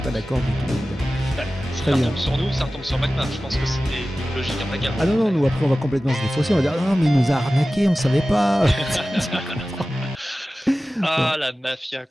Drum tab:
CC |x-x-x-x-x-x-x-x-|x-x-x-x-x-x-x---|----------------|----------------|
SD |----o-------o---|----o-------o--o|----------------|----------------|
T1 |----------------|--------------o-|----------------|----------------|
BD |o-o---o-o-----o-|o-o---o-o-------|----------------|----------------|